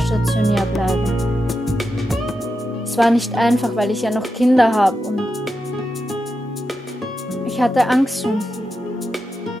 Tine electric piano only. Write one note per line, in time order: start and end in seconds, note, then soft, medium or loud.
0.00 1.00 A#3 medium
0.00 1.01 C#4 medium
0.00 1.01 F4 medium
0.00 1.02 G#4 medium
0.00 1.03 A#4 medium
1.03 2.07 A#3 medium
1.03 2.07 C#4 medium
1.03 2.08 F4 medium
1.07 2.09 G#4 medium
1.07 2.09 A#4 loud
2.09 2.37 A#3 medium
2.09 2.38 C#4 medium
2.09 2.38 F4 medium
2.09 2.38 G#4 medium
2.09 2.39 C#5 medium
2.38 4.51 B3 medium
2.38 4.52 D#4 medium
2.38 4.52 F#4 medium
2.43 4.53 G#4 medium
2.43 4.54 B4 medium
4.53 7.26 B3 medium
4.53 7.27 C#4 medium
4.53 7.28 D#4 medium
4.57 7.28 F#4 medium
4.57 7.29 G#4 medium
7.28 9.60 F#3 medium
7.28 9.60 A#3 medium
7.28 9.60 C#4 medium
7.32 9.60 F4 medium
7.32 9.60 G#4 medium